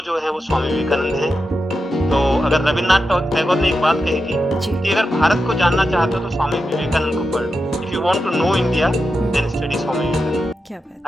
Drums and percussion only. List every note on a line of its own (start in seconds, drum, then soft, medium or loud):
0.50 high bongo medium
0.50 claves medium
0.71 high bongo soft
0.91 high bongo medium
1.10 high bongo soft
1.10 claves medium
1.31 high bongo medium
1.51 high bongo soft
1.70 high bongo medium
1.70 low bongo medium
1.70 claves medium
2.11 high bongo medium
2.32 high bongo soft
2.51 high bongo medium
2.51 claves medium
2.72 high bongo soft
2.92 high bongo medium
3.11 claves medium
3.32 high bongo medium
3.32 low bongo medium
3.52 high bongo soft
3.71 high bongo medium
3.71 claves medium
3.92 high bongo soft
4.12 high bongo medium
4.32 high bongo soft
4.32 claves medium
4.51 high bongo medium
4.71 high bongo soft
4.92 high bongo medium
4.92 low bongo medium
4.92 claves medium
5.32 high bongo medium
5.52 high bongo soft
5.72 high bongo medium
5.72 claves medium
5.92 high bongo soft
6.12 high bongo medium
6.32 claves medium
6.52 high bongo medium
6.52 low bongo medium
6.72 high bongo medium
6.92 high bongo medium
6.92 claves medium
6.92 maracas medium
7.12 high bongo soft
7.12 maracas soft
7.33 high bongo medium
7.33 maracas medium
7.53 high bongo soft
7.53 claves medium
7.53 maracas soft
7.73 high bongo medium
7.73 maracas medium
7.93 high bongo soft
7.93 maracas soft
8.13 high bongo medium
8.13 low bongo medium
8.13 claves medium
8.13 maracas medium
8.34 maracas soft
8.53 high bongo medium
8.53 maracas medium
8.73 high bongo soft
8.73 maracas soft
8.93 high bongo soft
8.93 claves medium
8.93 maracas medium
9.14 high bongo soft
9.14 maracas soft
9.34 high bongo medium
9.34 maracas medium
9.54 claves medium
9.54 maracas soft
9.74 high bongo medium
9.74 low bongo medium
9.74 maracas medium
9.94 high bongo soft
9.94 maracas soft
10.14 high bongo medium
10.14 claves medium
10.14 maracas medium
10.34 high bongo soft
10.34 maracas soft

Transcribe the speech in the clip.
जो है वो स्वामी विवेकानंद हैं। तो अगर रविन्द्रनाथ टैगोर ने एक बात कही थी कि अगर भारत को जानना चाहते हो तो स्वामी विवेकानंद को पढ़ लो। If you want to know India then study Swami Vivekananda.